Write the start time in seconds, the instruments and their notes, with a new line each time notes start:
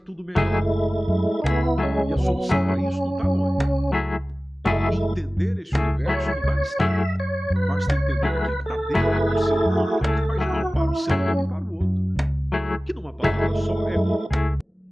0.36 fingered electric bass F#1, clean electric guitar F#3 A3 E4 G#4, tonewheel organ G#3 A3 E4, cajon bass
0.73 cajon slap
1.08 fingered electric bass F#2, cajon slap
1.42 fingered electric bass C#2, tonewheel organ B3 D#4, clean electric guitar E4 G#4
1.46 clean electric guitar A3, tonewheel organ E4, cajon slap
1.78 clean electric guitar F#3 A3 E4 G#4, cajon slap
1.82 tonewheel organ G#3 C#4
2.16 fingered electric bass C#2, tonewheel organ F#3 B3, cajon slap
2.49 fingered electric bass F#2, clean electric guitar F#3 A3 E4 G#4, tonewheel organ C#4, cajon bass, cajon slap
2.88 cajon slap
3.23 fingered electric bass F#2, cajon slap
3.58 fingered electric bass C#2, cajon slap
3.92 clean electric guitar F#3 A3 E4 G#4, cajon slap
4.29 cajon slap
4.64 fingered electric bass F#1, clean electric guitar F#3 A3 E4 G#4, tonewheel organ G#3 A3 E4, cajon bass
5.02 cajon slap
5.36 fingered electric bass F#2, cajon slap
5.72 fingered electric bass C#2, clean electric guitar A3 E4 G#4, cajon slap
6.06 clean electric guitar F#3 A3 E4, tonewheel organ C5 C#5, cajon slap
6.10 clean electric guitar G#4
6.43 fingered electric bass C#2, cajon slap
6.79 fingered electric bass F#2, clean electric guitar F#3 A3 E4 G#4, tonewheel organ E5, cajon bass
7.16 tonewheel organ C#5, cajon slap
7.50 fingered electric bass F#2, cajon slap
7.56 tonewheel organ B4
7.87 fingered electric bass C#2, tonewheel organ C#5, cajon slap
8.23 clean electric guitar F#3 A3 E4 G#4, cajon slap
8.27 tonewheel organ B4
8.60 cajon slap
8.66 tonewheel organ A4
8.94 fingered electric bass F#1, clean electric guitar F#3 A3 E4 G#4, tonewheel organ G#4, cajon bass
8.98 tonewheel organ A3 E4 B4
9.32 tonewheel organ A4, cajon slap
9.65 fingered electric bass F#2, tonewheel organ F#4, cajon slap
10.01 fingered electric bass C#2, clean electric guitar A3 E4 G#4, tonewheel organ A4, cajon slap
10.38 clean electric guitar F#3 A3 E4 G#4, tonewheel organ F#4, cajon slap
10.74 fingered electric bass C#2, tonewheel organ E4, cajon slap
11.09 fingered electric bass F#2, clean electric guitar F#3 A3 E4 G#4, tonewheel organ C#4, cajon bass, cajon slap
11.45 cajon slap
11.81 fingered electric bass F#2, cajon slap
12.16 fingered electric bass C#2, cajon slap
12.52 clean electric guitar F#3 A3 E4 G#4, cajon slap
12.89 cajon slap
13.22 fingered electric bass F#1, clean electric guitar F#3 A3 E4 G#4, tonewheel organ G#3 A3 E4, cajon bass
13.61 cajon slap
13.96 fingered electric bass F#2, cajon slap
13.98 cajon slap
14.31 fingered electric bass C#2, clean electric guitar A3 E4 G#4, cajon slap